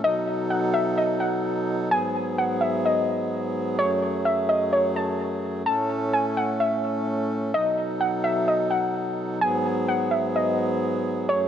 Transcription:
0, 0, Header, 1, 3, 480
1, 0, Start_track
1, 0, Tempo, 468750
1, 40, Time_signature, 4, 2, 24, 8
1, 11747, End_track
2, 0, Start_track
2, 0, Title_t, "Synth pluck"
2, 0, Program_c, 0, 84
2, 42, Note_on_c, 0, 75, 108
2, 492, Note_off_c, 0, 75, 0
2, 515, Note_on_c, 0, 78, 83
2, 745, Note_off_c, 0, 78, 0
2, 754, Note_on_c, 0, 76, 91
2, 985, Note_off_c, 0, 76, 0
2, 999, Note_on_c, 0, 75, 84
2, 1227, Note_off_c, 0, 75, 0
2, 1230, Note_on_c, 0, 78, 79
2, 1462, Note_off_c, 0, 78, 0
2, 1959, Note_on_c, 0, 80, 111
2, 2410, Note_off_c, 0, 80, 0
2, 2441, Note_on_c, 0, 78, 84
2, 2668, Note_off_c, 0, 78, 0
2, 2672, Note_on_c, 0, 76, 72
2, 2903, Note_off_c, 0, 76, 0
2, 2924, Note_on_c, 0, 75, 83
2, 3373, Note_off_c, 0, 75, 0
2, 3878, Note_on_c, 0, 73, 106
2, 4330, Note_off_c, 0, 73, 0
2, 4355, Note_on_c, 0, 76, 94
2, 4585, Note_off_c, 0, 76, 0
2, 4597, Note_on_c, 0, 75, 88
2, 4826, Note_off_c, 0, 75, 0
2, 4840, Note_on_c, 0, 73, 86
2, 5068, Note_off_c, 0, 73, 0
2, 5082, Note_on_c, 0, 81, 86
2, 5309, Note_off_c, 0, 81, 0
2, 5797, Note_on_c, 0, 81, 102
2, 6249, Note_off_c, 0, 81, 0
2, 6282, Note_on_c, 0, 80, 85
2, 6509, Note_off_c, 0, 80, 0
2, 6524, Note_on_c, 0, 78, 85
2, 6750, Note_off_c, 0, 78, 0
2, 6760, Note_on_c, 0, 76, 79
2, 7211, Note_off_c, 0, 76, 0
2, 7723, Note_on_c, 0, 75, 104
2, 8172, Note_off_c, 0, 75, 0
2, 8198, Note_on_c, 0, 78, 86
2, 8427, Note_off_c, 0, 78, 0
2, 8436, Note_on_c, 0, 76, 92
2, 8666, Note_off_c, 0, 76, 0
2, 8682, Note_on_c, 0, 75, 83
2, 8909, Note_off_c, 0, 75, 0
2, 8914, Note_on_c, 0, 78, 84
2, 9145, Note_off_c, 0, 78, 0
2, 9640, Note_on_c, 0, 80, 107
2, 10091, Note_off_c, 0, 80, 0
2, 10122, Note_on_c, 0, 78, 84
2, 10349, Note_off_c, 0, 78, 0
2, 10354, Note_on_c, 0, 76, 75
2, 10585, Note_off_c, 0, 76, 0
2, 10606, Note_on_c, 0, 75, 84
2, 11054, Note_off_c, 0, 75, 0
2, 11560, Note_on_c, 0, 73, 107
2, 11747, Note_off_c, 0, 73, 0
2, 11747, End_track
3, 0, Start_track
3, 0, Title_t, "Harmonium"
3, 0, Program_c, 1, 20
3, 40, Note_on_c, 1, 47, 74
3, 40, Note_on_c, 1, 54, 70
3, 40, Note_on_c, 1, 69, 84
3, 41, Note_on_c, 1, 63, 68
3, 1940, Note_off_c, 1, 69, 0
3, 1941, Note_off_c, 1, 47, 0
3, 1941, Note_off_c, 1, 63, 0
3, 1957, Note_on_c, 1, 44, 75
3, 1958, Note_on_c, 1, 59, 68
3, 1958, Note_on_c, 1, 68, 81
3, 3859, Note_off_c, 1, 44, 0
3, 3860, Note_off_c, 1, 59, 0
3, 3880, Note_on_c, 1, 42, 79
3, 3880, Note_on_c, 1, 57, 67
3, 5759, Note_off_c, 1, 54, 0
3, 5760, Note_off_c, 1, 68, 0
3, 5781, Note_off_c, 1, 42, 0
3, 5781, Note_off_c, 1, 57, 0
3, 5799, Note_on_c, 1, 45, 75
3, 5800, Note_on_c, 1, 57, 68
3, 5800, Note_on_c, 1, 61, 69
3, 5801, Note_on_c, 1, 69, 83
3, 7700, Note_off_c, 1, 45, 0
3, 7700, Note_off_c, 1, 57, 0
3, 7700, Note_off_c, 1, 61, 0
3, 7721, Note_on_c, 1, 47, 76
3, 7721, Note_on_c, 1, 54, 73
3, 7721, Note_on_c, 1, 63, 73
3, 9602, Note_off_c, 1, 69, 0
3, 9621, Note_off_c, 1, 47, 0
3, 9621, Note_off_c, 1, 54, 0
3, 9621, Note_off_c, 1, 63, 0
3, 9637, Note_on_c, 1, 44, 82
3, 9638, Note_on_c, 1, 54, 72
3, 9638, Note_on_c, 1, 59, 70
3, 9638, Note_on_c, 1, 68, 85
3, 11539, Note_off_c, 1, 44, 0
3, 11539, Note_off_c, 1, 59, 0
3, 11559, Note_on_c, 1, 42, 79
3, 11560, Note_on_c, 1, 57, 68
3, 11747, Note_off_c, 1, 42, 0
3, 11747, Note_off_c, 1, 54, 0
3, 11747, Note_off_c, 1, 57, 0
3, 11747, Note_off_c, 1, 68, 0
3, 11747, End_track
0, 0, End_of_file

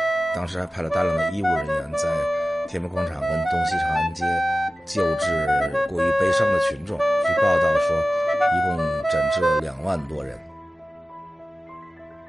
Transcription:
0, 0, Header, 1, 2, 480
1, 0, Start_track
1, 0, Key_signature, 2, "major"
1, 0, Tempo, 507614
1, 843, Time_signature, 4, 2, 24, 8
1, 9074, End_track
2, 0, Start_track
2, 0, Title_t, "Bandoneon"
2, 0, Program_c, 0, 23
2, 0, Note_on_c, 0, 76, 61
2, 326, Note_off_c, 0, 76, 0
2, 860, Note_on_c, 0, 74, 62
2, 1100, Note_off_c, 0, 74, 0
2, 1112, Note_on_c, 0, 76, 65
2, 1215, Note_off_c, 0, 76, 0
2, 1360, Note_on_c, 0, 78, 66
2, 1467, Note_off_c, 0, 78, 0
2, 1469, Note_on_c, 0, 76, 61
2, 1519, Note_off_c, 0, 76, 0
2, 1587, Note_on_c, 0, 73, 54
2, 1691, Note_off_c, 0, 73, 0
2, 1824, Note_on_c, 0, 74, 56
2, 2499, Note_off_c, 0, 74, 0
2, 2794, Note_on_c, 0, 74, 55
2, 2896, Note_off_c, 0, 74, 0
2, 3038, Note_on_c, 0, 76, 59
2, 3247, Note_off_c, 0, 76, 0
2, 3262, Note_on_c, 0, 78, 63
2, 3477, Note_off_c, 0, 78, 0
2, 3508, Note_on_c, 0, 79, 63
2, 3735, Note_on_c, 0, 81, 70
2, 3743, Note_off_c, 0, 79, 0
2, 3841, Note_off_c, 0, 81, 0
2, 3986, Note_on_c, 0, 79, 74
2, 4422, Note_off_c, 0, 79, 0
2, 4698, Note_on_c, 0, 74, 69
2, 4933, Note_on_c, 0, 76, 65
2, 4936, Note_off_c, 0, 74, 0
2, 5150, Note_off_c, 0, 76, 0
2, 5176, Note_on_c, 0, 78, 70
2, 5291, Note_off_c, 0, 78, 0
2, 5297, Note_on_c, 0, 76, 68
2, 5347, Note_off_c, 0, 76, 0
2, 5423, Note_on_c, 0, 73, 62
2, 5525, Note_off_c, 0, 73, 0
2, 5652, Note_on_c, 0, 73, 66
2, 6325, Note_off_c, 0, 73, 0
2, 6612, Note_on_c, 0, 74, 69
2, 6827, Note_off_c, 0, 74, 0
2, 6849, Note_on_c, 0, 76, 69
2, 6965, Note_off_c, 0, 76, 0
2, 6970, Note_on_c, 0, 73, 75
2, 7326, Note_on_c, 0, 74, 61
2, 7332, Note_off_c, 0, 73, 0
2, 7827, Note_on_c, 0, 76, 62
2, 7874, Note_off_c, 0, 76, 0
2, 7947, Note_on_c, 0, 78, 60
2, 8002, Note_off_c, 0, 74, 0
2, 8268, Note_off_c, 0, 78, 0
2, 8300, Note_on_c, 0, 74, 56
2, 8512, Note_off_c, 0, 74, 0
2, 8544, Note_on_c, 0, 76, 74
2, 8866, Note_off_c, 0, 76, 0
2, 8905, Note_on_c, 0, 72, 73
2, 9074, Note_off_c, 0, 72, 0
2, 9074, End_track
0, 0, End_of_file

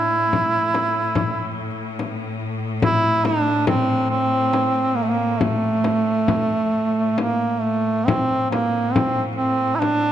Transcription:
0, 0, Header, 1, 4, 480
1, 0, Start_track
1, 0, Tempo, 836820
1, 186, Time_signature, 3, 2, 24, 8
1, 2107, Tempo, 881057
1, 4507, Tempo, 864553
1, 5639, End_track
2, 0, Start_track
2, 0, Title_t, "Duduk"
2, 0, Program_c, 0, 69
2, 0, Note_on_c, 0, 64, 76
2, 909, Note_off_c, 0, 64, 0
2, 1624, Note_on_c, 0, 64, 94
2, 1867, Note_on_c, 0, 62, 87
2, 1875, Note_off_c, 0, 64, 0
2, 2104, Note_off_c, 0, 62, 0
2, 2108, Note_on_c, 0, 60, 86
2, 2326, Note_off_c, 0, 60, 0
2, 2341, Note_on_c, 0, 60, 83
2, 2807, Note_on_c, 0, 58, 66
2, 2815, Note_off_c, 0, 60, 0
2, 2850, Note_on_c, 0, 57, 58
2, 2858, Note_off_c, 0, 58, 0
2, 2884, Note_on_c, 0, 58, 68
2, 2892, Note_off_c, 0, 57, 0
2, 3048, Note_on_c, 0, 57, 76
2, 3056, Note_off_c, 0, 58, 0
2, 4017, Note_off_c, 0, 57, 0
2, 4029, Note_on_c, 0, 58, 67
2, 4256, Note_on_c, 0, 57, 65
2, 4264, Note_off_c, 0, 58, 0
2, 4498, Note_on_c, 0, 60, 81
2, 4506, Note_off_c, 0, 57, 0
2, 4741, Note_off_c, 0, 60, 0
2, 4745, Note_on_c, 0, 58, 70
2, 4978, Note_on_c, 0, 60, 79
2, 4987, Note_off_c, 0, 58, 0
2, 5147, Note_off_c, 0, 60, 0
2, 5218, Note_on_c, 0, 60, 77
2, 5437, Note_on_c, 0, 64, 60
2, 5445, Note_off_c, 0, 60, 0
2, 5462, Note_on_c, 0, 62, 87
2, 5470, Note_off_c, 0, 64, 0
2, 5639, Note_off_c, 0, 62, 0
2, 5639, End_track
3, 0, Start_track
3, 0, Title_t, "Cello section"
3, 0, Program_c, 1, 48
3, 0, Note_on_c, 1, 45, 43
3, 4506, Note_off_c, 1, 45, 0
3, 4513, Note_on_c, 1, 45, 43
3, 5639, Note_off_c, 1, 45, 0
3, 5639, End_track
4, 0, Start_track
4, 0, Title_t, "Frame drum"
4, 188, Note_on_c, 9, 64, 50
4, 246, Note_off_c, 9, 64, 0
4, 427, Note_on_c, 9, 64, 46
4, 485, Note_off_c, 9, 64, 0
4, 662, Note_on_c, 9, 64, 60
4, 719, Note_off_c, 9, 64, 0
4, 1143, Note_on_c, 9, 64, 45
4, 1201, Note_off_c, 9, 64, 0
4, 1620, Note_on_c, 9, 64, 65
4, 1677, Note_off_c, 9, 64, 0
4, 1864, Note_on_c, 9, 64, 51
4, 1921, Note_off_c, 9, 64, 0
4, 2106, Note_on_c, 9, 64, 67
4, 2161, Note_off_c, 9, 64, 0
4, 2576, Note_on_c, 9, 64, 47
4, 2630, Note_off_c, 9, 64, 0
4, 3052, Note_on_c, 9, 64, 59
4, 3106, Note_off_c, 9, 64, 0
4, 3289, Note_on_c, 9, 64, 51
4, 3344, Note_off_c, 9, 64, 0
4, 3528, Note_on_c, 9, 64, 65
4, 3582, Note_off_c, 9, 64, 0
4, 4017, Note_on_c, 9, 64, 51
4, 4072, Note_off_c, 9, 64, 0
4, 4508, Note_on_c, 9, 64, 67
4, 4564, Note_off_c, 9, 64, 0
4, 4755, Note_on_c, 9, 64, 53
4, 4810, Note_off_c, 9, 64, 0
4, 4995, Note_on_c, 9, 64, 69
4, 5050, Note_off_c, 9, 64, 0
4, 5473, Note_on_c, 9, 64, 50
4, 5529, Note_off_c, 9, 64, 0
4, 5639, End_track
0, 0, End_of_file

